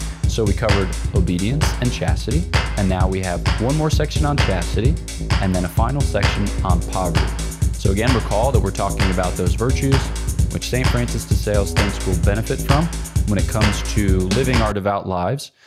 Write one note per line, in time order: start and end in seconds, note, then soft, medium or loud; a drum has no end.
0.00 0.10 A1 medium
0.00 open hi-hat loud
0.24 kick loud
0.24 closed hi-hat medium
0.35 closed hi-hat medium
0.47 0.79 E2 loud
0.47 kick medium
0.47 open hi-hat loud
0.58 closed hi-hat soft
0.70 kick loud
0.70 clap loud
0.70 closed hi-hat medium
0.81 1.13 A1 medium
0.81 closed hi-hat medium
0.93 open hi-hat loud
1.05 kick medium
1.05 closed hi-hat soft
1.16 1.48 A1 loud
1.16 kick loud
1.16 closed hi-hat medium
1.28 closed hi-hat soft
1.39 open hi-hat loud
1.51 1.82 A1 medium
1.62 kick loud
1.62 clap loud
1.62 closed hi-hat medium
1.74 closed hi-hat soft
1.85 1.95 A1 medium
1.85 open hi-hat loud
2.08 kick loud
2.08 closed hi-hat medium
2.20 closed hi-hat medium
2.31 2.63 E2 loud
2.31 kick medium
2.31 open hi-hat loud
2.43 closed hi-hat soft
2.54 kick loud
2.54 clap loud
2.54 closed hi-hat medium
2.66 2.98 A1 medium
2.66 closed hi-hat medium
2.77 open hi-hat loud
2.89 kick medium
2.89 closed hi-hat soft
3.00 3.32 A1 medium
3.00 kick loud
3.00 closed hi-hat medium
3.12 closed hi-hat soft
3.23 open hi-hat loud
3.35 3.67 A1 medium
3.46 kick loud
3.46 clap loud
3.46 closed hi-hat medium
3.58 closed hi-hat soft
3.70 3.80 A1 medium
3.70 open hi-hat loud
3.93 kick loud
3.93 closed hi-hat medium
4.04 closed hi-hat medium
4.16 4.48 E2 loud
4.16 kick medium
4.16 open hi-hat loud
4.28 closed hi-hat soft
4.39 kick loud
4.39 clap loud
4.39 closed hi-hat medium
4.51 4.82 A1 medium
4.51 closed hi-hat soft
4.62 open hi-hat loud
4.74 kick medium
4.74 closed hi-hat soft
4.85 5.17 A1 loud
4.85 kick loud
4.85 closed hi-hat medium
4.97 closed hi-hat soft
5.08 open hi-hat loud
5.20 5.52 A1 medium
5.31 kick loud
5.31 clap loud
5.31 closed hi-hat medium
5.43 closed hi-hat soft
5.54 5.64 A1 medium
5.54 open hi-hat loud
5.66 closed hi-hat soft
5.77 kick loud
5.77 closed hi-hat medium
5.89 closed hi-hat soft
6.00 6.32 E2 loud
6.00 kick medium
6.00 open hi-hat loud
6.12 closed hi-hat soft
6.23 kick loud
6.23 clap loud
6.23 closed hi-hat medium
6.35 6.67 A1 medium
6.35 closed hi-hat soft
6.46 open hi-hat loud
6.58 kick medium
6.58 closed hi-hat soft
6.70 7.02 A1 loud
6.70 kick loud
6.70 closed hi-hat medium
6.70 shaker medium
6.82 closed hi-hat soft
6.82 shaker soft
6.93 open hi-hat loud
7.04 7.36 A1 medium
7.04 shaker medium
7.16 kick loud
7.16 clap loud
7.16 closed hi-hat medium
7.16 shaker medium
7.28 closed hi-hat soft
7.28 shaker soft
7.39 7.49 A1 medium
7.39 open hi-hat loud
7.51 shaker medium
7.62 kick loud
7.62 closed hi-hat medium
7.62 shaker medium
7.74 closed hi-hat medium
7.74 shaker soft
7.85 8.17 E2 loud
7.85 kick medium
7.85 open hi-hat loud
7.97 closed hi-hat soft
7.97 shaker medium
8.08 kick loud
8.08 clap loud
8.08 closed hi-hat medium
8.08 shaker medium
8.20 8.51 A1 medium
8.20 closed hi-hat soft
8.20 shaker soft
8.31 open hi-hat loud
8.43 kick medium
8.43 closed hi-hat soft
8.43 shaker medium
8.54 8.86 A1 loud
8.54 kick loud
8.54 closed hi-hat medium
8.54 shaker medium
8.66 closed hi-hat soft
8.66 shaker soft
8.77 open hi-hat loud
8.89 9.21 A1 loud
8.89 shaker medium
9.00 kick loud
9.00 clap loud
9.00 closed hi-hat medium
9.00 shaker medium
9.12 closed hi-hat soft
9.12 shaker soft
9.23 9.34 A1 medium
9.23 open hi-hat medium
9.36 shaker medium
9.46 kick loud
9.46 closed hi-hat medium
9.46 shaker medium
9.58 closed hi-hat medium
9.58 shaker soft
9.70 10.02 E2 loud
9.70 kick medium
9.70 open hi-hat loud
9.81 closed hi-hat soft
9.81 shaker medium
9.93 kick loud
9.93 clap loud
9.93 closed hi-hat medium
9.93 shaker medium
10.04 10.36 A1 medium
10.04 closed hi-hat soft
10.04 shaker soft
10.16 open hi-hat medium
10.28 kick medium
10.28 closed hi-hat soft
10.28 shaker medium
10.39 10.71 A1 loud
10.39 kick loud
10.39 closed hi-hat medium
10.39 shaker medium
10.51 closed hi-hat medium
10.51 shaker soft
10.62 open hi-hat medium
10.74 11.05 A1 medium
10.74 shaker medium
10.85 kick loud
10.85 clap loud
10.85 closed hi-hat medium
10.85 shaker medium
10.97 closed hi-hat medium
10.97 shaker soft
11.08 11.18 A1 medium
11.08 open hi-hat medium
11.21 shaker medium
11.31 kick loud
11.31 closed hi-hat medium
11.31 shaker medium
11.43 closed hi-hat medium
11.43 shaker soft
11.54 11.86 E2 loud
11.54 kick medium
11.54 open hi-hat loud
11.66 closed hi-hat soft
11.66 shaker medium
11.77 kick loud
11.77 clap loud
11.77 closed hi-hat medium
11.77 shaker medium
11.89 12.21 A1 loud
11.89 closed hi-hat medium
11.89 shaker soft
12.00 open hi-hat medium
12.12 kick medium
12.12 closed hi-hat soft
12.12 shaker medium
12.23 12.55 A1 loud
12.23 kick loud
12.23 closed hi-hat medium
12.23 shaker medium
12.35 closed hi-hat medium
12.35 shaker soft
12.47 open hi-hat loud
12.58 12.90 A1 medium
12.58 closed hi-hat soft
12.58 shaker medium
12.70 kick loud
12.70 clap loud
12.70 closed hi-hat medium
12.70 shaker medium
12.82 closed hi-hat medium
12.82 shaker soft
12.93 13.03 A1 medium
12.93 open hi-hat loud
13.05 closed hi-hat soft
13.05 shaker medium
13.16 kick loud
13.16 closed hi-hat medium
13.16 shaker medium
13.28 closed hi-hat medium
13.28 shaker soft
13.39 13.71 E2 loud
13.39 kick medium
13.39 open hi-hat loud
13.51 closed hi-hat soft
13.51 shaker medium
13.62 kick loud
13.62 clap loud
13.62 closed hi-hat medium
13.62 shaker medium
13.74 14.05 A1 loud
13.74 closed hi-hat medium
13.74 shaker soft
13.85 open hi-hat medium
13.97 kick medium
13.97 closed hi-hat soft
13.97 shaker medium
14.08 14.40 A1 loud
14.08 kick loud
14.08 closed hi-hat medium
14.08 shaker medium
14.20 closed hi-hat medium
14.20 shaker soft
14.31 snare medium
14.31 open hi-hat loud
14.43 14.72 A1 loud
14.43 shaker medium
14.54 kick loud
14.54 clap loud
14.54 closed hi-hat medium
14.54 shaker medium
14.66 closed hi-hat medium
14.66 shaker soft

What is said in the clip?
So, we covered obedience and chastity, and now we have one more section on chastity and then a final section on poverty. So, again, recall that we're talking about those virtues which St. Francis de Sales thinks we'll benefit from when it comes to living our devout lives.